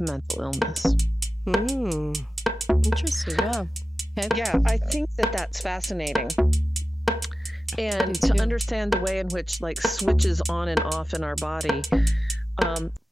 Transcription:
Already playing: fm bass D2
0.07 closed hi-hat
0.30 closed hi-hat
0.53 closed hi-hat
0.62 cross-stick
0.76 closed hi-hat
0.85 fm bass A1
0.99 closed hi-hat
1.22 closed hi-hat
1.54 cross-stick
1.69 closed hi-hat
1.92 closed hi-hat
2.15 closed hi-hat
2.38 closed hi-hat
2.46 cross-stick
2.61 closed hi-hat
2.69 fm bass D2
2.84 closed hi-hat
2.92 cross-stick
3.07 closed hi-hat
3.30 closed hi-hat
3.39 cross-stick
3.53 closed hi-hat
3.76 closed hi-hat
3.99 closed hi-hat
4.22 closed hi-hat
4.31 cross-stick
4.45 closed hi-hat
4.54 fm bass A1
4.68 closed hi-hat
4.92 closed hi-hat
5.23 cross-stick
5.38 closed hi-hat
5.61 closed hi-hat
5.84 closed hi-hat
6.07 closed hi-hat
6.15 cross-stick
6.30 closed hi-hat
6.38 fm bass D2
6.53 closed hi-hat
6.76 closed hi-hat
7.08 cross-stick
7.22 closed hi-hat
7.45 closed hi-hat
7.69 closed hi-hat
7.92 closed hi-hat
8.00 cross-stick
8.15 closed hi-hat
8.23 fm bass A1
8.38 closed hi-hat
8.61 closed hi-hat
8.92 cross-stick
9.07 closed hi-hat
9.30 closed hi-hat
9.53 closed hi-hat
9.76 closed hi-hat
9.85 cross-stick
9.99 closed hi-hat
10.08 fm bass D2
10.22 closed hi-hat
10.45 closed hi-hat
10.77 cross-stick
10.92 closed hi-hat
11.15 closed hi-hat
11.38 closed hi-hat
11.61 closed hi-hat
11.69 cross-stick
11.84 closed hi-hat
11.92 fm bass A1
12.07 closed hi-hat
12.30 closed hi-hat
12.62 cross-stick
12.76 closed hi-hat

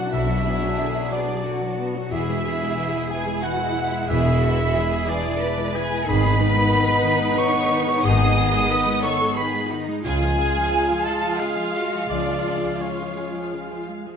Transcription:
Already playing: harp B2 F#3 B3 F#4 B4 D5 F#5 D6, viola section F#3 D4, french horn section F#3 D4, violin section F#4 F#5, flute F#5, oboe F#5
0.12 double bass section B1, harp B2, viola section D3, violin section E4 E5, cello section F#4, flute E5, oboe E5
0.29 harp F#3, viola section F#3
0.45 harp B3, viola section B3, cello section G#4
0.62 viola section F#3, harp F#4
0.78 viola section D3, harp D5
0.95 viola section F#3, harp B4
1.12 viola section B3, violin section D4 D5, flute D5, oboe D5, harp F#5
1.28 viola section F#3, harp D6
1.45 viola section D3, cello section F#4, harp F#5
1.62 viola section F#3, harp B4
1.78 viola section B3, harp D5
1.95 viola section F#3, harp F#4
2.11 double bass section E1, harp E2, viola section E3 E4, french horn section G#3 E4, violin section E4 E5, cello section G#4, oboe E5, flute E5
2.28 harp B2, viola section G#3
2.44 viola section E3, harp B3, cello section G#4
2.62 viola section G#3
2.77 viola section E3, harp E5
2.94 viola section G#3, harp B4
3.10 viola section E3, violin section G#4 G#5, oboe G#5, harp G#5, flute G#5
3.27 viola section G#3, harp E6
3.42 viola section E3, cello section F#4, violin section F#4 F#5, flute F#5, oboe F#5, harp G#5
3.60 viola section G#3, harp B4
3.76 viola section E3, cello section E4, harp E5
3.92 viola section G#3
4.09 double bass section E1, harp E2, viola section E3, violin section E4 E5, cello section G#4, oboe E5, flute E5
4.26 harp B2, viola section G#3
4.42 viola section E3, harp B3, cello section F#4
4.60 viola section G#3
4.75 viola section E3, cello section G#4
4.92 viola section G#3, harp B4
5.08 viola section E3, violin section D4 D5, oboe D5, flute D5, harp B5
5.25 viola section G#3, harp E6
5.42 viola section E3, cello section B4
5.58 viola section G#3, harp B4
5.74 viola section E3, violin section G#4 G#5, harp E5, flute G#5, oboe G#5
5.91 viola section G#3
6.06 double bass section G#1, harp G#2, viola section D#3 D#4, french horn section B3 D#4, cello section G#4, violin section B4 B5, oboe B5, flute B5
6.23 harp D#3, viola section G#3
6.39 viola section D#3, cello section B4
6.55 viola section G#3
6.73 viola section D#3, harp D#5
6.88 viola section G#3
7.05 viola section D#3
7.20 viola section G#3, harp D#6
7.37 viola section D#3, violin section C#5 C#6, oboe C#6, flute C#6
7.54 viola section G#3
7.69 viola section D#3, harp D#5
7.86 viola section G#3
8.03 double bass section G#1, harp G#2, viola section D#3, cello section G#4, violin section D#5 D#6, oboe D#6, flute D#6
8.19 harp D#3, viola section G#3
8.35 viola section D#3
8.53 viola section G#3
8.69 viola section D#3, cello section B4, harp D#5
8.87 viola section G#3
9.03 viola section D#3, cello section A4, violin section C#5 C#6, oboe C#6, flute C#6
9.20 viola section G#3, harp D#6
9.36 viola section D#3, cello section G#4, violin section B4 B5, oboe B5, flute B5
9.55 viola section G#3
9.70 viola section D#3, cello section D#4, harp D#5
9.89 viola section G#3
10.04 double bass section C#2, viola section C#3 F5, french horn section G#3 F4, cello section F4, violin section G#4 G#5, oboe G#5, flute G#5
10.22 viola section F3
10.38 viola section G#3, cello section F4
10.57 viola section F3
10.72 viola section C#3, harp F5
10.90 viola section F3
11.05 viola section G#3, violin section A4 A5, oboe A5, flute A5
11.23 viola section F3, harp F6
11.39 viola section C#3, violin section F4 F5, cello section G#4, oboe F5, flute F5, harp G#5
11.57 viola section F3, harp G#4
11.75 viola section G#3, cello section F#4, harp F5
11.93 viola section F3, harp G#4
12.09 double bass section C#2, viola section C#3, harp F3, violin section D4 D5, cello section F4, oboe D5, flute D5
12.28 viola section F3, harp F4
12.46 harp G#3, viola section G#3
12.64 viola section F3, harp G#4
12.81 viola section C#3, violin section C#4 C#5, oboe C#5, flute C#5, harp F5
13.00 viola section F3, harp G#4
13.17 viola section G#3, harp G#5
13.35 viola section F3, harp F6
13.52 viola section C#3, harp G#5
13.71 viola section F3, harp G#4
13.88 viola section G#3, harp F5
14.06 viola section F3, harp G#4

